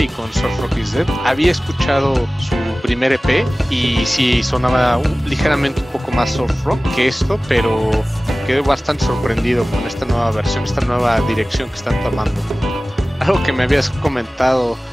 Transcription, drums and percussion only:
0.00 kick, high bongo
0.22 closed hi-hat
0.35 kick, closed hi-hat
0.59 closed hi-hat, high bongo
0.71 kick, cross-stick, closed hi-hat
0.93 closed hi-hat, high bongo
1.08 kick, closed hi-hat, low bongo
1.44 kick, closed hi-hat, high bongo
1.66 closed hi-hat
1.79 kick, closed hi-hat
2.15 kick, cross-stick, closed hi-hat
2.39 closed hi-hat
2.51 kick, closed hi-hat, high bongo, low bongo
2.87 kick, closed hi-hat, high bongo
3.10 closed hi-hat
3.23 kick, closed hi-hat
3.46 closed hi-hat, high bongo
3.60 kick, cross-stick, closed hi-hat
3.81 closed hi-hat, high bongo
3.96 kick, closed hi-hat, low bongo
4.32 kick, closed hi-hat, high bongo
4.55 closed hi-hat
4.68 kick, closed hi-hat
5.04 kick, cross-stick, closed hi-hat
5.28 closed hi-hat
5.40 kick, cross-stick, closed hi-hat, high bongo, low bongo
5.63 closed hi-hat
5.76 kick, closed hi-hat, high bongo
5.99 closed hi-hat
6.12 kick, closed hi-hat
6.35 closed hi-hat, high bongo
6.49 kick, cross-stick, closed hi-hat
6.71 closed hi-hat, high bongo
6.85 kick, open hi-hat, low bongo
7.21 kick, closed hi-hat, high bongo
7.44 closed hi-hat
7.57 kick, closed hi-hat
7.80 closed hi-hat
7.92 kick, cross-stick, closed hi-hat
8.16 closed hi-hat
8.28 kick, cross-stick, closed hi-hat, high bongo, low bongo
8.65 kick, closed hi-hat, high bongo
8.88 closed hi-hat
9.01 kick, closed hi-hat
9.23 closed hi-hat, high bongo
9.37 kick, cross-stick, closed hi-hat
9.59 closed hi-hat, high bongo
9.74 kick, closed hi-hat, low bongo
9.96 closed hi-hat
10.09 kick, closed hi-hat, high bongo
10.32 closed hi-hat
10.45 kick, closed hi-hat
10.68 closed hi-hat
10.80 kick, cross-stick, closed hi-hat
11.04 closed hi-hat
11.17 kick, closed hi-hat, high bongo, low bongo
11.53 kick, closed hi-hat, high bongo
11.76 closed hi-hat
11.90 kick, closed hi-hat
12.13 high bongo
12.26 kick, cross-stick, closed hi-hat
12.47 closed hi-hat, high bongo
12.62 kick, closed hi-hat, low bongo
12.84 closed hi-hat
12.98 kick, closed hi-hat, high bongo
13.21 closed hi-hat
13.34 kick, closed hi-hat
13.69 kick, cross-stick, closed hi-hat
13.93 closed hi-hat

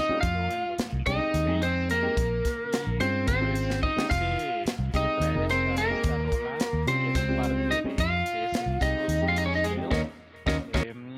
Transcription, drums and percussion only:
0.23 kick, closed hi-hat
0.51 closed hi-hat
0.78 snare, closed hi-hat
1.06 kick, closed hi-hat
1.34 closed hi-hat
1.62 closed hi-hat
1.90 closed hi-hat
2.17 kick, closed hi-hat
2.45 kick, snare, closed hi-hat
2.73 snare, closed hi-hat
3.00 closed hi-hat
3.27 kick, closed hi-hat
3.55 closed hi-hat
3.70 snare
3.83 kick
3.99 snare
4.11 kick, closed hi-hat, crash
4.39 closed hi-hat
4.67 snare, closed hi-hat
4.94 kick, closed hi-hat
5.22 closed hi-hat
5.49 snare, closed hi-hat
5.77 closed hi-hat
6.04 kick, closed hi-hat
6.32 kick, closed hi-hat
6.60 snare, closed hi-hat
6.87 closed hi-hat
7.15 kick, snare, closed hi-hat
7.43 closed hi-hat
7.72 closed hi-hat
7.98 kick, closed hi-hat
8.26 closed hi-hat
8.54 snare, closed hi-hat
8.81 kick, snare, closed hi-hat
9.09 closed hi-hat
9.36 closed hi-hat
9.64 closed hi-hat
9.91 kick, snare
10.47 kick, snare
10.74 kick, snare

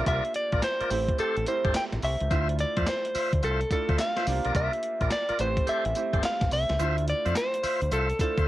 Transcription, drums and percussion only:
0.06 kick, closed hi-hat, tambourine
0.25 closed hi-hat
0.34 closed hi-hat
0.52 kick, closed hi-hat
0.62 snare, clap, closed hi-hat, tambourine
0.81 closed hi-hat
0.90 open hi-hat, tambourine
1.08 kick, closed hi-hat
1.18 closed hi-hat, tambourine
1.37 closed hi-hat
1.46 closed hi-hat, tambourine
1.65 kick, closed hi-hat
1.74 snare, clap, closed hi-hat, tambourine
1.92 snare, closed hi-hat
2.02 open hi-hat, tambourine
2.20 closed hi-hat
2.31 kick, closed hi-hat, tambourine
2.49 closed hi-hat
2.59 closed hi-hat
2.76 kick, closed hi-hat
2.87 snare, clap, closed hi-hat, tambourine
3.05 closed hi-hat
3.15 open hi-hat, tambourine
3.33 kick, closed hi-hat
3.43 closed hi-hat, tambourine
3.61 closed hi-hat
3.71 kick, closed hi-hat, tambourine
3.89 kick, closed hi-hat
3.99 snare, clap, closed hi-hat, tambourine
4.17 snare, closed hi-hat
4.27 open hi-hat, tambourine
4.45 closed hi-hat
4.55 kick, closed hi-hat, tambourine
4.74 closed hi-hat
4.83 closed hi-hat
5.01 kick, closed hi-hat
5.11 snare, clap, closed hi-hat, tambourine
5.29 closed hi-hat
5.39 closed hi-hat, tambourine
5.57 kick, closed hi-hat
5.67 closed hi-hat, tambourine
5.85 closed hi-hat
5.95 closed hi-hat, tambourine
6.13 kick, closed hi-hat
6.23 snare, clap, closed hi-hat, tambourine
6.41 kick, snare, closed hi-hat
6.51 open hi-hat, tambourine
6.69 snare, closed hi-hat
6.79 closed hi-hat, tambourine, shaker
6.97 closed hi-hat, shaker
7.07 closed hi-hat
7.25 closed hi-hat, shaker
7.35 snare, clap, closed hi-hat, tambourine, shaker
7.54 closed hi-hat, shaker
7.63 open hi-hat, tambourine
7.82 closed hi-hat, shaker
7.91 closed hi-hat, tambourine, shaker
8.10 closed hi-hat, shaker
8.19 kick, closed hi-hat, tambourine, shaker
8.38 kick, closed hi-hat, shaker

